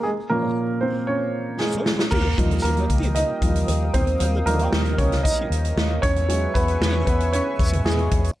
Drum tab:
CC |----------------|x---------------|----------------|----------------|
HH |----------------|--xxxxxxx-xxx-xx|x-xx-xxxx-xx--xx|x-xx--xxx-xx-xxx|
SD |------------o-oo|----------------|----o--o----o---|----o-------o---|
BD |----------------|o-o---o---o---o-|------o-o-----o-|--o---o---o---o-|